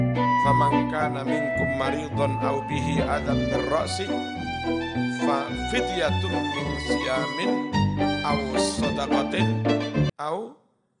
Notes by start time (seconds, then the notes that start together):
Already playing: B1 B2 D5
0.16 B3 D4 A4 B5
0.44 B1 B2
0.71 B3 D4 A4 A5
1.00 B1 B2 F#5
1.27 B3 D#4 A4 E5
1.56 E1 E2
1.84 B3 D4 G#4 G#5
2.13 A1 A2 A5
2.41 A3 C4 A4
2.69 E1 E2
2.97 D2 A3 C4 A4 F5
3.13 E5
3.26 B1 B2 D5
3.55 B3 D4 F#4 B4
3.82 F#2 F#5
4.11 B3 D4 F#4 B4
4.39 E1 E2 G5
4.66 B3 E4 B4
4.81 A5
4.94 B2 G5
5.22 B3 E4 B4 A5
5.38 G5
5.51 B1 B2 F#5
5.78 B3 D4 F#4 B4
6.06 F#2 A5
6.34 B3 D4 F#4 B4
6.55 C#6
6.61 D2 D3 B5
6.90 B3 D4 F#4 B4
7.03 C#6
7.18 D3 B5
7.45 B3 D4 F#4 B4
7.73 G1 G2 A#5
8.01 G3 D4 G4 D5 G5
8.28 D2 C6
8.56 G3 D4 G4 D5 A#5
8.83 D2 A5
9.12 A3 D4 F4 D5 G5
9.40 A2 A5
9.68 A3 D4 F4 D5 E5
9.81 D5
9.95 D2 C5
10.03 D5